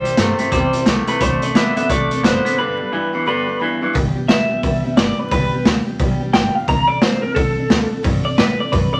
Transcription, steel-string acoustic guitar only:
0.04 C4 E4 G4
0.17 G3 C4 E4 G4
0.39 C4 E4 G4
0.52 C3 G3 C4 E4 G4
0.73 C4 E4 G4
0.86 G3 C4 G4
1.08 C4 E4 G4
1.20 D3 F#3 C4 D4 A4
1.41 C4 D4 A4
1.54 F#3 C4 D4
1.76 C4 D4 A4
1.88 D3 F#3 C4 D4 A4
2.10 C4 D4 A4
2.23 F#3 C4 D4
2.44 C4 D4 A4
2.57 G2 D3 G3 B3 D4 G4
2.79 G3 B3 D4 G4
2.92 G3 B3 D4 G4
3.13 G3 B3 D4 G4
3.26 G2 D3 G3 B3 D4 G4
3.46 G3 B3 D4 G4
3.59 G3 B3 D4 G4
3.81 G3 B3 D4 G4
3.93 G2 D3 G3 B3 D4 G4
4.15 G3 B3 D4 G4
4.28 G3 B3 D4 G4
4.49 G3 B3 D4 G4
4.63 G2 D3 G3 B3 D4 G4
4.84 G3 B3 D4 G4
4.97 G3 B3 G4
5.18 G3 B3 D4 G4
5.31 G2 D3 G3 B3 D4 G4
5.52 G3 B3 D4 G4
5.65 G3 B3 D4 G4
5.86 G3 B3 D4 G4
5.99 G2 D3 G3 B3 D4 G4
6.21 G3 B3 D4 G4
6.33 G3 D4
6.54 G3 B3 D4 G4
6.67 D3 F#3 C4 D4 A4
6.89 C4 D4 A4
7.02 F#3 C4 D4 A4
7.22 C4 D4 A4
7.35 D3 F#3 C4 D4 A4
7.57 C4 D4 A4
7.69 F#3 C4 D4
7.90 C4 D4 A4
8.03 D3 F#3 C4 D4 A4
8.24 C4 D4 A4
8.37 F#3 D4
8.59 C4 D4 A4
8.71 D3 F#3 C4 D4 A4
8.92 C4 D4 A4

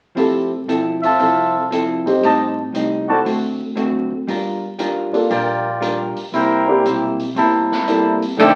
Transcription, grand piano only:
0.16 C4 E4 G4 A4
2.06 C4 D#4 G4 C5
3.08 C4 E4 F#4 A4
5.13 A#3 D4 F4 A4
6.67 A#3 D4 E4 G4
7.87 A#3 D4 E4 A4

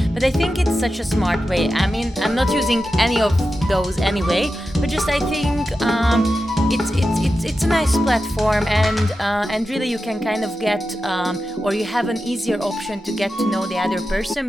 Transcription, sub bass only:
Already playing: A1
0.20 F#1
0.57 C#2
1.02 F#1
1.80 E1
2.02 E1
2.39 B1
3.30 E2
3.39 G1
3.84 E1
4.21 B1
4.66 E1
5.43 F#1
5.66 F#1
6.02 C#2
6.93 F#2
7.02 A1
7.48 F#1
7.84 C#2
8.30 F#1
8.75 F#2
8.84 E1
8.98 F#2

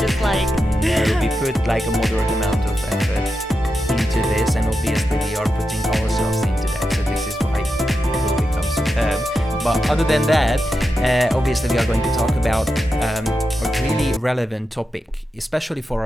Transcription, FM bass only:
0.00 C2
0.23 C2
0.33 C2
0.58 D2
0.96 D2
1.21 D2
1.55 A1
1.94 A1
2.18 A1
2.28 A1
2.53 G1
2.92 G2
3.16 G1
3.50 C2
3.89 C2
4.14 C2
4.24 C2
4.48 D2
4.87 D2
5.11 D2
5.45 A1
5.84 A1
6.09 A2
6.19 A2
6.43 G1
6.82 G1
7.06 G1
7.41 C2
7.79 C2
8.04 C2
8.14 C2
8.38 D2
8.77 D2
9.01 D2
9.36 A1
9.75 A1
9.99 A1
10.09 A2
10.33 G1
10.72 G1
10.96 G2
11.31 C2
11.70 C2
11.94 C2
12.04 C2
12.28 D2
12.67 D2
12.92 D2
13.26 A1
13.65 A1
13.89 A2
13.99 A1

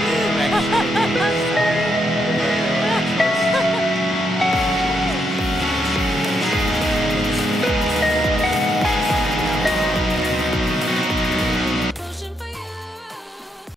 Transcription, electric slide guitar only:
1.16 B4
1.57 D#5
3.20 E5
4.41 F#5
7.63 B4
8.02 D#5
8.43 F#5
8.85 G#5
9.65 D#5

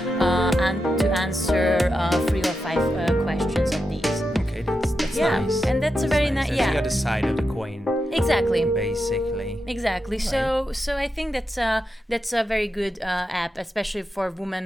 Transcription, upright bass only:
0.21 F1
0.52 D#2
1.48 D2
1.80 D#2
2.28 D#2
2.76 F1
3.08 G1
3.56 G1
4.04 A1
4.36 A1
4.83 G1
5.31 G1
5.63 C2
6.11 C2
6.59 A#1
6.91 C2
7.39 C2
8.18 G1

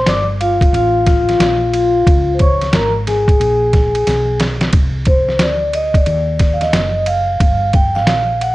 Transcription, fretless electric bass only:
0.06 G1
0.73 A1
1.39 A#1
2.06 C#2
2.73 G#1
3.40 A#1
4.07 B1
4.73 C2
5.39 D2
6.07 D#2
6.73 F#1
7.40 G1
8.06 A#1

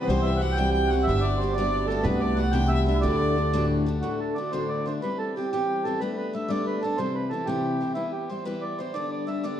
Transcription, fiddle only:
Already playing: B4
0.09 C5
0.27 E5
0.42 F#5
0.58 G5
0.74 G5
0.90 F#5
1.07 E5
1.25 D5
1.56 D5
1.88 A4
2.04 B4
2.21 D5
2.39 F#5
2.53 G5
2.74 E5
2.88 E5
3.03 D5

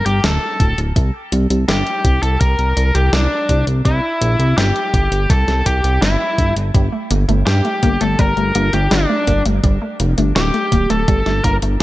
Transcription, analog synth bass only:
0.06 G1
0.24 D1
0.60 D1
0.78 D1
0.96 C2
1.32 C2
1.50 C2
1.68 G1
2.05 C2
2.23 C2
2.41 C2
2.59 C2
2.77 C2
2.95 C2
3.13 C2
3.49 C2
3.67 C2
3.85 C2
4.21 A#1
4.39 C2
4.57 G1
4.94 G1
5.12 G1
5.30 C2
5.48 C2
5.66 C2
5.84 C2
6.02 G1
6.38 G1
6.56 G1
6.74 G1
7.11 G1
7.29 G1
7.47 G2
7.83 G1
8.01 G1
8.19 G1
8.37 G1
8.55 G1
8.73 G1
8.91 G1
9.27 G1
9.46 G1
9.64 G1
10.00 F1
10.18 G1
10.36 D1
10.72 D1
10.90 D1
11.08 G1
11.26 G1
11.44 G1
11.62 G1

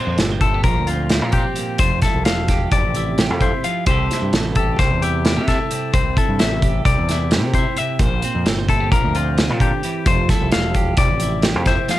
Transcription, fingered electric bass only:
0.07 F2
0.18 G1
0.63 A#1
0.76 D2
1.22 A#2
1.79 F1
2.14 C2
2.26 E1
2.72 F1
2.84 A1
3.31 F2
3.87 C2
4.22 G2
4.33 A1
4.79 C2
4.91 E2
5.37 C3
5.94 C2
6.29 G2
6.41 A1
6.85 C2
6.98 E2
7.44 C3
8.00 A#1
8.35 F2
8.47 G1
8.91 A#1
9.04 D2
9.50 A#2
10.06 F1
10.41 C2
10.53 E1
10.98 F1
11.11 A1
11.56 F2

